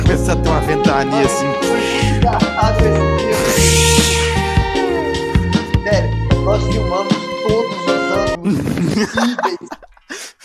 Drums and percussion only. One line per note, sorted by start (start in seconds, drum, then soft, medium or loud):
0.06 kick loud
0.06 closed hi-hat medium
0.06 muted conga soft
0.28 snare soft
0.45 closed hi-hat medium
0.45 high conga medium
0.84 snare loud
0.84 closed hi-hat medium
0.84 muted conga soft
1.07 muted conga soft
1.23 closed hi-hat medium
1.23 high conga medium
1.23 low conga medium
1.62 closed hi-hat medium
2.01 closed hi-hat medium
2.22 kick medium
2.22 high conga medium
2.40 snare loud
2.40 closed hi-hat medium
2.40 muted conga soft
2.62 muted conga soft
2.62 high conga medium
2.62 low conga medium
2.79 kick medium
2.79 closed hi-hat medium
2.79 high conga medium
2.79 low conga medium
3.18 closed hi-hat medium
3.41 snare soft
3.57 closed hi-hat medium
3.57 high conga medium
3.96 snare loud
3.96 closed hi-hat medium
3.96 muted conga soft
4.19 muted conga soft
4.36 closed hi-hat medium
4.36 high conga medium
4.36 low conga medium
4.57 kick medium
4.57 snare soft
4.75 closed hi-hat medium
4.96 muted conga soft
5.14 closed hi-hat medium
5.35 kick medium
5.35 high conga medium
5.52 snare loud
5.52 closed hi-hat medium
5.74 kick loud
5.74 muted conga soft
5.74 high conga medium
5.74 low conga medium
5.91 closed hi-hat medium
5.91 high conga medium
5.91 low conga medium
6.31 kick loud
6.31 closed hi-hat medium
6.52 snare soft
6.52 muted conga soft
6.70 closed hi-hat medium
6.70 high conga medium
7.09 snare loud
7.09 closed hi-hat medium
7.31 muted conga soft
7.49 closed hi-hat medium
7.49 high conga medium
7.49 low conga medium
7.71 snare soft
7.87 closed hi-hat medium
7.87 muted conga soft
8.26 closed hi-hat medium